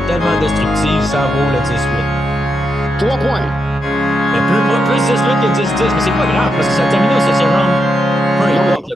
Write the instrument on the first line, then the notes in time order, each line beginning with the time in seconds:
pipe organ
Already playing: F#1 F#2 F#3 C#5
0.19 G#1 G#2 D#4 G#4 C5
0.42 G#3 C#5
0.64 D#3 F5
0.86 G#3 D#5
1.08 C#2 C#3 F4 G#4 C#5
1.30 G#3
1.53 F3
1.76 G#3
1.99 F3
2.23 G#3
2.45 F3
2.70 G#3
2.90 F3
3.13 G#3
3.36 F3
3.58 G#3
3.81 C#3 F3 G#3 C#4 G#4
4.72 A#4
5.17 G#4
5.62 C2 C3 F#3 G#3 D#4 D#5
6.50 C#3 F3 G#3 F4 C#5
7.81 C5
8.24 C#5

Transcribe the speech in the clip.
tellement destructif, ça vaut le 18. Trois points. Mais plus, plus 18 que 10-10, mais c'est pas grave parce que ça a terminé au septième round. Peu importe.